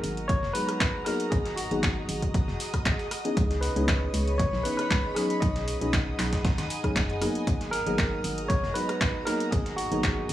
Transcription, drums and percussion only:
0.04 closed hi-hat medium
0.04 open hi-hat loud
0.17 closed hi-hat medium
0.29 kick loud
0.29 closed hi-hat medium
0.43 snare soft
0.55 closed hi-hat medium
0.55 open hi-hat loud
0.69 cross-stick medium
0.69 closed hi-hat soft
0.69 closed hi-hat medium
0.80 kick loud
0.80 snare loud
0.80 clap loud
0.80 closed hi-hat medium
1.06 cross-stick medium
1.06 snare medium
1.06 closed hi-hat medium
1.06 open hi-hat loud
1.20 closed hi-hat soft
1.20 closed hi-hat medium
1.32 kick loud
1.32 closed hi-hat medium
1.45 snare medium
1.45 closed hi-hat soft
1.57 closed hi-hat medium
1.57 open hi-hat loud
1.71 closed hi-hat medium
1.83 kick loud
1.83 snare loud
1.83 clap loud
1.83 closed hi-hat medium
2.09 closed hi-hat medium
2.09 open hi-hat loud
2.22 kick medium
2.22 closed hi-hat medium
2.34 kick loud
2.34 closed hi-hat medium
2.48 snare soft
2.60 snare medium
2.60 closed hi-hat medium
2.60 open hi-hat loud
2.74 kick medium
2.74 cross-stick medium
2.74 closed hi-hat medium
2.74 closed hi-hat soft
2.86 kick loud
2.86 snare soft
2.86 clap loud
2.86 closed hi-hat medium
2.99 snare soft
2.99 closed hi-hat medium
3.11 cross-stick medium
3.11 closed hi-hat medium
3.11 open hi-hat loud
3.25 closed hi-hat medium
3.37 kick loud
3.37 closed hi-hat medium
3.51 snare soft
3.51 closed hi-hat soft
3.63 snare medium
3.63 closed hi-hat medium
3.63 open hi-hat loud
3.76 closed hi-hat soft
3.88 kick loud
3.88 snare loud
3.88 clap loud
3.88 closed hi-hat medium
4.14 closed hi-hat medium
4.14 open hi-hat loud
4.28 closed hi-hat soft
4.39 kick loud
4.39 closed hi-hat medium
4.53 snare soft
4.65 closed hi-hat medium
4.65 open hi-hat loud
4.79 cross-stick medium
4.79 closed hi-hat medium
4.79 closed hi-hat soft
4.91 kick loud
4.91 snare loud
4.91 clap loud
4.91 closed hi-hat medium
5.16 cross-stick medium
5.16 snare soft
5.16 closed hi-hat medium
5.16 open hi-hat loud
5.30 closed hi-hat soft
5.42 kick loud
5.42 closed hi-hat medium
5.56 snare medium
5.56 closed hi-hat soft
5.68 closed hi-hat medium
5.68 open hi-hat loud
5.81 closed hi-hat soft
5.93 kick loud
5.93 snare loud
5.93 clap loud
5.93 closed hi-hat medium
6.19 snare loud
6.19 clap medium
6.19 closed hi-hat medium
6.19 open hi-hat loud
6.33 kick medium
6.33 snare loud
6.33 closed hi-hat medium
6.33 closed hi-hat soft
6.45 kick loud
6.45 snare loud
6.45 closed hi-hat medium
6.58 snare loud
6.58 closed hi-hat medium
6.58 closed hi-hat soft
6.70 closed hi-hat medium
6.70 open hi-hat loud
6.84 kick medium
6.84 cross-stick medium
6.84 closed hi-hat soft
6.96 kick loud
6.96 snare loud
6.96 clap loud
6.96 closed hi-hat medium
7.10 closed hi-hat soft
7.22 cross-stick medium
7.22 closed hi-hat medium
7.22 open hi-hat loud
7.35 closed hi-hat soft
7.47 kick loud
7.47 closed hi-hat medium
7.61 snare soft
7.61 closed hi-hat soft
7.73 snare medium
7.73 closed hi-hat medium
7.73 open hi-hat loud
7.87 closed hi-hat soft
7.98 kick loud
7.98 snare loud
7.98 clap loud
7.98 closed hi-hat medium
8.24 closed hi-hat medium
8.24 open hi-hat loud
8.38 closed hi-hat medium
8.50 kick loud
8.50 closed hi-hat medium
8.63 snare soft
8.75 closed hi-hat medium
8.75 open hi-hat loud
8.89 cross-stick medium
8.89 closed hi-hat soft
9.01 kick loud
9.01 snare loud
9.01 clap loud
9.01 closed hi-hat medium
9.27 cross-stick medium
9.27 snare medium
9.27 closed hi-hat medium
9.27 open hi-hat loud
9.40 closed hi-hat soft
9.52 kick loud
9.52 closed hi-hat medium
9.66 snare medium
9.66 closed hi-hat soft
9.78 closed hi-hat medium
9.78 open hi-hat loud
9.92 closed hi-hat soft
10.04 kick loud
10.04 snare loud
10.04 clap loud
10.04 closed hi-hat medium
10.29 closed hi-hat medium
10.29 open hi-hat loud

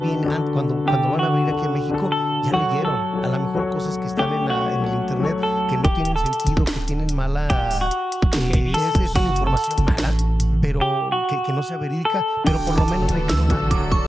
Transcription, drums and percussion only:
5.84 kick loud
5.84 closed hi-hat medium
6.05 closed hi-hat medium
6.26 closed hi-hat medium
6.33 closed hi-hat medium
6.40 closed hi-hat medium
6.47 closed hi-hat medium
6.57 kick medium
6.67 snare loud
6.67 clap medium
6.67 closed hi-hat medium
6.88 closed hi-hat medium
7.09 closed hi-hat medium
7.50 kick loud
7.50 closed hi-hat medium
7.71 open hi-hat medium
7.91 closed hi-hat medium
8.12 closed hi-hat medium
8.22 kick medium
8.33 snare loud
8.33 clap medium
8.33 closed hi-hat medium
8.53 kick loud
8.53 closed hi-hat medium
8.74 closed hi-hat medium
8.95 kick medium
8.95 closed hi-hat medium
9.15 kick loud
9.15 closed hi-hat medium
9.36 closed hi-hat medium
9.57 closed hi-hat medium
9.64 closed hi-hat medium
9.71 closed hi-hat medium
9.78 closed hi-hat medium
9.88 kick medium
9.98 snare loud
9.98 clap medium
9.98 closed hi-hat loud
10.19 closed hi-hat medium
10.40 closed hi-hat medium
12.47 kick loud
12.47 closed hi-hat medium
12.47 crash loud
12.67 closed hi-hat medium
12.78 kick loud
12.88 closed hi-hat medium
13.09 closed hi-hat loud
13.29 snare loud
13.29 clap medium
13.29 closed hi-hat loud
13.50 kick loud
13.50 closed hi-hat medium
13.71 kick medium
13.71 closed hi-hat medium
13.92 kick loud

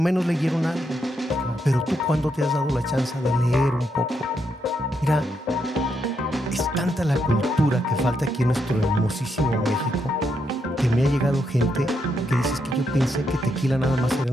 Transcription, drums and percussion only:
0.19 snare soft
0.34 snare medium
0.47 snare medium
0.62 snare medium
0.75 snare medium
0.90 snare medium
1.03 snare loud
1.18 snare medium
1.30 kick loud
1.30 closed hi-hat medium
1.58 closed hi-hat medium
1.86 snare medium
1.86 closed hi-hat medium
2.14 kick medium
2.14 closed hi-hat medium
2.43 closed hi-hat medium
2.69 kick medium
2.69 closed hi-hat medium
2.98 snare loud
2.98 closed hi-hat medium
3.26 closed hi-hat medium
3.53 kick loud
3.53 closed hi-hat medium
3.81 closed hi-hat medium
4.09 snare medium
4.09 closed hi-hat medium
4.37 kick loud
4.37 closed hi-hat medium
4.66 closed hi-hat medium
4.92 kick medium
4.92 closed hi-hat medium
5.21 snare medium
5.49 snare medium
5.64 snare medium
5.76 kick loud
5.76 crash medium
5.76 muted conga soft
5.91 muted conga soft
6.04 closed hi-hat medium
6.04 high conga medium
6.19 high conga medium
6.32 snare medium
6.32 clap medium
6.32 closed hi-hat medium
6.32 muted conga soft
6.46 muted conga soft
6.60 kick loud
6.60 closed hi-hat medium
6.74 low conga medium
6.87 closed hi-hat medium
6.87 muted conga soft
6.87 low conga medium
7.16 kick medium
7.16 closed hi-hat medium
7.29 high conga medium
7.43 snare loud
7.43 clap loud
7.43 closed hi-hat medium
7.43 muted conga soft
7.58 muted conga soft
7.71 closed hi-hat medium
7.71 high conga medium
7.71 low conga medium
7.99 kick loud
7.99 closed hi-hat medium
7.99 muted conga soft
8.14 muted conga soft
8.27 closed hi-hat medium
8.27 high conga medium
8.42 high conga medium
8.55 snare medium
8.55 clap medium
8.55 closed hi-hat medium
8.70 muted conga soft
8.83 kick loud
8.83 closed hi-hat medium
8.97 low conga medium
9.10 closed hi-hat medium
9.10 muted conga soft
9.10 low conga medium
9.25 muted conga soft
9.38 kick loud
9.38 closed hi-hat medium
9.52 high conga medium
9.66 snare loud
9.66 clap loud
9.66 closed hi-hat medium
9.80 muted conga soft
9.94 kick medium
9.94 closed hi-hat medium
9.94 high conga medium
9.94 low conga medium
10.21 kick loud
10.21 closed hi-hat loud
10.21 muted conga soft
10.37 muted conga soft
10.50 closed hi-hat medium
10.50 high conga medium
10.65 high conga medium
10.77 snare medium
10.77 clap medium
10.77 closed hi-hat medium
11.06 kick loud
11.06 closed hi-hat medium
11.20 low conga medium
11.33 closed hi-hat medium
11.33 muted conga soft
11.33 low conga medium
11.61 kick medium
11.61 closed hi-hat medium
11.75 high conga medium
11.89 snare loud
11.89 clap loud
11.89 closed hi-hat medium
11.89 muted conga soft
12.16 closed hi-hat medium
12.16 high conga medium
12.16 low conga medium
12.44 kick loud
12.44 closed hi-hat loud
12.44 muted conga soft
12.59 muted conga soft
12.72 open hi-hat medium
12.72 high conga medium
12.87 high conga medium
13.00 snare medium
13.00 clap medium
13.00 closed hi-hat medium
13.00 muted conga soft
13.15 muted conga soft
13.15 high conga medium
13.28 kick loud
13.28 open hi-hat medium
13.42 low conga medium
13.55 closed hi-hat medium
13.55 muted conga soft
13.55 low conga medium
13.71 muted conga soft
13.84 kick medium
13.84 open hi-hat medium
13.98 high conga loud
14.11 snare loud
14.11 clap loud
14.11 closed hi-hat medium
14.11 muted conga soft

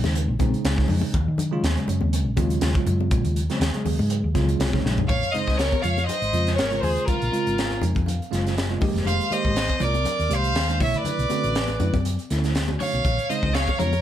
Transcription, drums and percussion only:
0.04 snare soft
0.04 high conga medium
0.15 closed hi-hat medium
0.39 kick medium
0.39 closed hi-hat soft
0.39 high conga medium
0.54 closed hi-hat soft
0.65 snare loud
0.65 closed hi-hat medium
0.78 kick medium
0.78 snare soft
0.88 open hi-hat medium
0.88 low conga medium
1.01 high conga medium
1.14 kick medium
1.14 closed hi-hat medium
1.38 closed hi-hat medium
1.38 low conga medium
1.64 snare medium
1.64 closed hi-hat medium
1.77 closed hi-hat soft
1.88 closed hi-hat medium
1.88 low conga medium
2.01 high conga medium
2.13 closed hi-hat medium
2.37 kick medium
2.37 closed hi-hat medium
2.37 high conga medium
2.50 closed hi-hat soft
2.61 snare loud
2.61 closed hi-hat medium
2.75 kick medium
2.75 closed hi-hat soft
2.86 closed hi-hat medium
2.86 low conga medium
3.00 high conga medium
3.11 kick loud
3.11 closed hi-hat medium
3.25 closed hi-hat soft
3.36 closed hi-hat medium
3.50 snare soft
3.50 closed hi-hat soft
3.61 snare medium
3.61 closed hi-hat medium
3.74 closed hi-hat soft
3.86 open hi-hat medium
3.86 high conga medium
3.86 low conga medium
3.99 high conga medium
4.10 closed hi-hat medium
4.35 kick medium
4.35 snare soft
4.35 closed hi-hat medium
4.35 high conga medium
4.49 closed hi-hat soft
4.60 snare loud
4.60 closed hi-hat medium
4.60 high conga soft
4.73 kick medium
4.73 snare soft
4.73 high conga medium
4.84 snare medium
4.84 low conga medium
4.98 floor tom medium
4.98 low conga medium
5.09 kick medium
5.09 closed hi-hat medium
5.09 low conga medium
5.23 closed hi-hat soft
5.34 closed hi-hat soft
5.48 kick medium
5.48 snare soft
5.59 snare medium
5.59 closed hi-hat medium
5.72 kick medium
5.72 closed hi-hat soft
5.72 high conga medium
5.84 closed hi-hat medium
5.84 high conga medium
5.98 closed hi-hat soft
5.98 high conga medium
6.09 closed hi-hat medium
6.09 low conga medium
6.22 closed hi-hat soft
6.33 closed hi-hat medium
6.47 snare soft
6.47 closed hi-hat soft
6.58 snare loud
6.58 closed hi-hat medium
6.72 closed hi-hat soft
6.83 open hi-hat medium
6.83 low conga medium
6.97 closed hi-hat soft
7.08 kick medium
7.08 closed hi-hat medium
7.08 low conga soft
7.22 closed hi-hat soft
7.34 closed hi-hat soft
7.47 closed hi-hat soft
7.58 snare medium
7.58 closed hi-hat medium
7.70 closed hi-hat soft
7.70 high conga medium
7.82 closed hi-hat medium
7.82 high conga medium
7.82 low conga medium
7.95 kick medium
7.95 closed hi-hat soft
7.95 high conga medium
8.06 closed hi-hat medium
8.06 low conga medium
8.22 closed hi-hat soft
8.33 snare soft
8.33 closed hi-hat soft
8.47 snare soft
8.47 closed hi-hat soft
8.58 snare loud
8.58 closed hi-hat medium
8.81 kick loud
8.81 open hi-hat medium
8.81 low conga medium
8.96 snare soft
8.96 closed hi-hat soft
9.05 closed hi-hat medium
9.05 low conga medium
9.21 closed hi-hat soft
9.32 closed hi-hat soft
9.45 kick medium
9.56 snare medium
9.56 closed hi-hat medium
9.68 kick medium
9.68 closed hi-hat soft
9.68 high conga medium
9.80 closed hi-hat medium
9.80 low conga medium
9.94 closed hi-hat soft
9.94 high conga medium
10.05 closed hi-hat medium
10.05 low conga medium
10.20 closed hi-hat soft
10.31 closed hi-hat medium
10.44 closed hi-hat soft
10.55 snare medium
10.55 closed hi-hat medium
10.69 closed hi-hat soft
10.80 kick medium
10.80 open hi-hat medium
10.80 low conga medium
10.94 closed hi-hat soft
11.05 closed hi-hat medium
11.05 low conga medium
11.19 closed hi-hat soft
11.30 closed hi-hat medium
11.30 high conga medium
11.44 closed hi-hat soft
11.55 snare loud
11.55 closed hi-hat medium
11.68 closed hi-hat soft
11.68 high conga medium
11.80 closed hi-hat medium
11.80 high conga medium
11.80 low conga medium
11.93 kick medium
11.93 closed hi-hat soft
11.93 high conga medium
12.05 closed hi-hat medium
12.19 closed hi-hat soft
12.30 snare soft
12.30 closed hi-hat medium
12.44 snare soft
12.44 closed hi-hat soft
12.55 snare medium
12.55 closed hi-hat medium
12.68 high conga medium
12.80 open hi-hat medium
12.80 low conga medium
12.94 closed hi-hat soft
13.05 kick medium
13.05 closed hi-hat medium
13.05 low conga medium
13.19 closed hi-hat soft
13.30 closed hi-hat medium
13.43 kick medium
13.54 snare medium
13.54 closed hi-hat medium
13.68 kick medium
13.68 closed hi-hat soft
13.68 high conga medium
13.79 closed hi-hat medium
13.79 high conga medium
13.79 low conga medium
13.93 closed hi-hat soft
13.93 high conga medium

